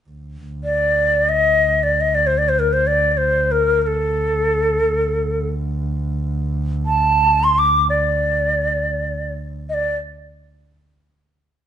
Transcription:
0.09 double bass D2
0.64 ney D5
1.29 ney D#5
1.83 ney D5
2.01 ney D#5
2.15 ney D5
2.27 ney C5
2.38 ney D5
2.49 ney C5
2.59 ney A#4
2.73 ney C5
2.87 ney D5
3.11 ney D5
3.17 ney C5
3.52 ney A#4
3.82 ney A#4
3.87 ney A4
4.89 double bass D2
6.86 ney A5
7.44 ney C6
7.59 ney D6
7.90 ney D5
9.69 ney D#5
9.74 ney D5

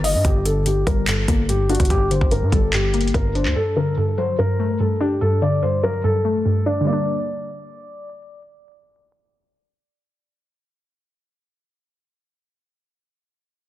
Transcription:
Already playing: 808-style bass G1, analog synth pad D#3 G3 A#3 G4, synth pluck D#3 A#3 D#4
0.04 felt piano D#5, synth pluck D#5, open hi-hat
0.14 808-style bass G2
0.25 808-style bass G1, synth pluck G2, felt piano G4, kick, closed hi-hat
0.45 synth pluck D3, felt piano A4, closed hi-hat
0.66 synth pluck G2, felt piano G4, closed hi-hat
0.87 808-style bass G1, synth pluck G3, felt piano A#4, kick, closed hi-hat
1.07 synth pluck G2, felt piano A4, clap, closed hi-hat
1.28 808-style bass G1, synth pluck A#3, kick, closed hi-hat
1.49 synth pluck G2, felt piano G4, closed hi-hat
1.69 synth pluck D4, felt piano F#4, closed hi-hat
1.75 closed hi-hat
1.80 808-style bass G1, kick, closed hi-hat
1.85 closed hi-hat
1.90 808-style bass G1, synth pluck G2, felt piano G4, kick, closed hi-hat
2.11 synth pluck D3, felt piano C5, closed hi-hat
2.21 808-style bass G1, kick
2.31 synth pluck G2, felt piano A#4, closed hi-hat
2.42 808-style bass G2
2.52 808-style bass G1, synth pluck G3, felt piano A4, kick, closed hi-hat
2.73 synth pluck G2, felt piano G4, clap, closed hi-hat
2.94 synth pluck A#3, closed hi-hat
3.01 closed hi-hat
3.08 closed hi-hat
3.14 808-style bass G1, synth pluck G2, felt piano A#4, kick, closed hi-hat
3.35 synth pluck D4, felt piano C5, closed hi-hat
3.45 808-style bass D2, clap
3.56 synth pluck G2, felt piano A4
3.76 synth pluck D3, felt piano A#4
3.97 synth pluck G2, felt piano A4
4.18 synth pluck F#3, felt piano C5
4.38 synth pluck G2, felt piano A#4
4.59 synth pluck A3
4.80 synth pluck G2, felt piano A4
5.01 synth pluck D4, felt piano G4
5.21 synth pluck G2, felt piano A4
5.42 synth pluck D3, felt piano D5
5.63 synth pluck G2, felt piano C5
5.83 synth pluck F#3, felt piano A#4
6.04 synth pluck G2, felt piano A4
6.25 synth pluck A3
6.45 synth pluck G2
6.66 synth pluck D4, felt piano D5
6.81 synth pluck D3 G3
6.87 synth pluck A#3, felt piano D5
6.93 synth pluck D4

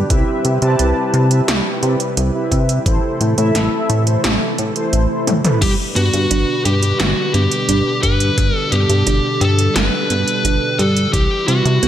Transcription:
Already playing: analog synth pad G4
0.10 analog synth bass C2, analog synth pad C3 G3 E4 B4, analog polysynth C4 E4 G4 B4 E5, kick, closed hi-hat
0.45 analog synth bass C3, closed hi-hat
0.62 analog synth bass C3, analog polysynth C4 E4 G4 B4 A5, closed hi-hat
0.79 analog synth bass C2, closed hi-hat
1.14 analog synth bass C3, closed hi-hat
1.31 analog polysynth C4 E4 G4 B4 E5, closed hi-hat
1.48 analog synth bass C2, snare, closed hi-hat
1.83 analog synth bass C3, analog polysynth C4 E4 G4 B4 D5, closed hi-hat
2.00 closed hi-hat
2.17 analog synth bass C2, closed hi-hat
2.35 analog polysynth C4 E4 G4 B4 E5
2.52 analog synth bass C3, kick, closed hi-hat
2.69 closed hi-hat
2.86 analog synth bass A1, analog synth pad E3 A3 A4, analog polysynth E4 A4 C5, kick, closed hi-hat
3.21 analog synth bass A2, closed hi-hat
3.38 analog synth bass A2, analog polysynth E4 A4 E5, closed hi-hat
3.55 analog synth bass A1, snare, closed hi-hat
3.90 analog synth bass A2, closed hi-hat
4.07 analog polysynth E4 A4 C5, closed hi-hat
4.24 analog synth bass A1, snare, closed hi-hat
4.58 analog synth bass A2, closed hi-hat
4.76 analog polysynth E4 A4 C5, closed hi-hat
4.93 analog synth bass A1, closed hi-hat
5.10 analog polysynth E4 A4 C5
5.27 analog synth bass A2, closed hi-hat, high tom
5.45 analog polysynth E4 A4 B4, closed hi-hat, mid tom
5.62 analog synth bass G1, analog synth pad B2 D3 G3 D4 B4, synth arpeggio sound G3, lead electric guitar G4, kick, closed hi-hat, crash
5.96 analog synth bass G2, synth arpeggio sound B3, lead electric guitar F#4, closed hi-hat
6.13 analog synth bass G2, closed hi-hat
6.31 analog synth bass G1, synth arpeggio sound D4, closed hi-hat
6.65 analog synth bass G2, lead electric guitar G4, synth arpeggio sound G4, closed hi-hat
6.83 closed hi-hat
6.99 analog synth bass G1, synth arpeggio sound G3, lead electric guitar F#4, snare, closed hi-hat
7.34 analog synth bass G2, synth arpeggio sound B3, lead electric guitar G4, closed hi-hat
7.51 closed hi-hat
7.69 analog synth bass G1, synth arpeggio sound D4, closed hi-hat
8.03 analog synth bass G2, synth arpeggio sound G4, lead electric guitar B4, kick, closed hi-hat
8.20 closed hi-hat
8.38 analog synth bass G1, synth arpeggio sound G3, analog synth pad A4, kick, closed hi-hat
8.56 lead electric guitar A4
8.72 analog synth bass G2, synth arpeggio sound B3, lead electric guitar G4, closed hi-hat
8.90 analog synth bass G2, closed hi-hat
9.07 analog synth bass G1, synth arpeggio sound D4, closed hi-hat
9.41 analog synth bass G2, synth arpeggio sound G4, lead electric guitar A4, closed hi-hat
9.59 closed hi-hat
9.75 analog synth bass G1, synth arpeggio sound G3, lead electric guitar B4, snare, closed hi-hat
10.10 analog synth bass G2, synth arpeggio sound B3, closed hi-hat
10.28 closed hi-hat
10.45 analog synth bass G1, synth arpeggio sound D4, closed hi-hat
10.79 analog synth bass G2, synth arpeggio sound G4, lead electric guitar A4, closed hi-hat
10.97 closed hi-hat
11.13 analog synth bass C2, analog synth pad C3 E3 E4 B4, synth arpeggio sound E3, lead electric guitar G4, kick, closed hi-hat
11.48 analog synth bass C3, synth arpeggio sound G3, lead electric guitar F#4, closed hi-hat
11.65 analog synth bass C3, closed hi-hat
11.83 analog synth bass C2, synth arpeggio sound B3, closed hi-hat

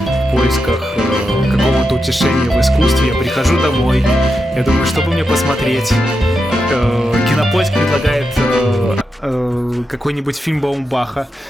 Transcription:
0.06 upright bass C2, clean electric guitar C5 E5, high conga, long guiro
0.36 transistor combo organ C4 E4 G4, clean electric guitar G4 C5, high conga, short guiro
0.52 short guiro
0.67 upright bass E2, clean electric guitar G4 C5, high conga, long guiro
0.82 clean electric guitar B4 D5
0.98 upright bass E2, transistor combo organ C4 E4 G4, high conga, short guiro
1.12 clean electric guitar A4 C5, short guiro
1.28 upright bass C2, clean electric guitar G4 C5, high conga, long guiro
1.43 clean electric guitar B4 D5, low conga
1.59 transistor combo organ C4 E4 G4, clean electric guitar C5 E5, high conga, short guiro
1.75 short guiro
1.90 upright bass E2, high conga, long guiro
2.21 upright bass E2, transistor combo organ C4 E4 G4, high conga, low conga, short guiro
2.36 short guiro
2.50 upright bass C2, clean electric guitar C5 E5, high conga, long guiro
2.81 transistor combo organ C4 E4 G4, clean electric guitar G4 C5, high conga, short guiro
2.96 clean electric guitar A4 C5, short guiro
3.12 upright bass E2, clean electric guitar G4 C5, high conga, long guiro
3.27 clean electric guitar B4 D5
3.44 upright bass E2, transistor combo organ C4 E4 G4, high conga, short guiro
3.58 clean electric guitar A4 C5, short guiro
3.73 upright bass C2, clean electric guitar G4 C5, high conga, long guiro
3.89 clean electric guitar B4 D5
4.04 transistor combo organ C4 E4 G4, clean electric guitar C5 E5, high conga, short guiro
4.22 short guiro
4.37 upright bass E2, high conga, long guiro
4.52 upright bass C2
4.67 upright bass D2, transistor combo organ C4 E4 G4, high conga, low conga, short guiro
4.82 upright bass E2, short guiro
4.96 upright bass F2, clean electric guitar C5 F5, high conga, long guiro
5.12 clean electric guitar B4 D5
5.27 transistor combo organ C4 F4 A4, clean electric guitar A4 C5, high conga, short guiro
5.45 short guiro
5.58 upright bass A2, clean electric guitar A4 C5, high conga, long guiro
5.64 clean electric guitar C5 D5
5.69 clean electric guitar A4
5.74 clean electric guitar B4 D5
5.90 upright bass A2, transistor combo organ C4 F4 A4, high conga, short guiro
6.04 clean electric guitar A4 C5, short guiro
6.21 upright bass F2, clean electric guitar A4 C5, high conga, long guiro
6.36 clean electric guitar B4 D5, low conga
6.50 transistor combo organ C4 F4 A4, clean electric guitar C5 E5, high conga, short guiro
6.67 short guiro
6.82 upright bass A2, high conga, long guiro
7.13 upright bass A2, transistor combo organ C4 F4 A4, high conga, low conga, short guiro
7.29 short guiro
7.43 upright bass G2, clean electric guitar D5 F5, high conga, long guiro
7.58 clean electric guitar C5 E5
7.73 transistor combo organ D4 G4 B4, clean electric guitar B4 D5, high conga, short guiro
7.90 short guiro
8.05 upright bass B2, clean electric guitar B4 D5, high conga, long guiro
8.20 clean electric guitar C5 E5
8.36 upright bass B2, transistor combo organ D4 G4 B4, clean electric guitar D5 F5, high conga, short guiro
8.51 clean electric guitar G4 B4, short guiro
8.66 upright bass G2, high conga, long guiro
8.84 low conga
8.97 transistor combo organ D4, short guiro

